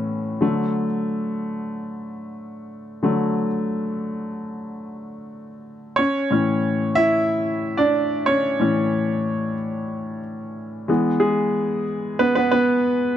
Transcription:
0.00 0.44 A2 soft
0.00 0.44 E3 soft
0.00 0.43 C#4 medium
0.41 0.85 D3 soft
0.41 0.85 F#3 soft
0.41 0.86 A3 medium
3.03 3.47 D3 soft
3.03 3.47 F#3 soft
3.03 3.47 A3 medium
5.96 6.30 C#4 medium
5.96 6.59 C#5 medium
6.31 7.25 A2 soft
6.31 7.25 E3 soft
6.31 7.26 C#4 soft
6.95 7.75 E4 medium
6.95 7.80 E5 loud
7.77 8.24 D4 medium
7.77 8.28 D5 medium
8.26 8.59 C#4 medium
8.26 10.19 C#5 medium
8.60 9.54 A2 soft
8.60 9.54 E3 soft
8.60 9.55 C#4 soft
10.88 11.83 E3 soft
10.88 11.19 G#3 soft
10.88 11.83 B3 medium
11.20 12.16 G#3 medium
11.20 12.22 G#4 medium
12.19 12.35 B3 medium
12.19 12.34 B4 medium
12.35 12.51 B3 medium
12.35 12.50 B4 medium
12.51 13.16 B3 medium
12.51 13.16 B4 medium

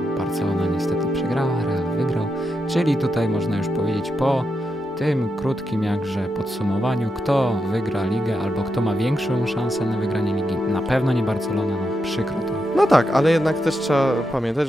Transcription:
0.00 4.90 E3 medium
0.00 4.90 B3 medium
0.00 6.54 B3 medium
0.00 7.37 D4 medium
0.00 4.90 G4 medium
0.00 14.33 A4 medium
0.00 4.91 D5 medium
4.91 14.33 E3 medium
4.91 14.33 G3 medium
4.91 14.33 B3 medium
5.95 14.33 E4 medium
5.99 14.33 F#4 medium
6.50 14.33 D5 medium
14.08 14.33 G4 medium

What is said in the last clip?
Barcelona niestety przegrała, Real wygrał. Czyli tutaj można już powiedzieć po tym krótkim jakże podsumowaniu, kto wygra ligę albo kto ma większą szansę na wygranie ligi. Na pewno nie Barcelona, no przykro to. No tak, ale jednak też trzeba pamiętać,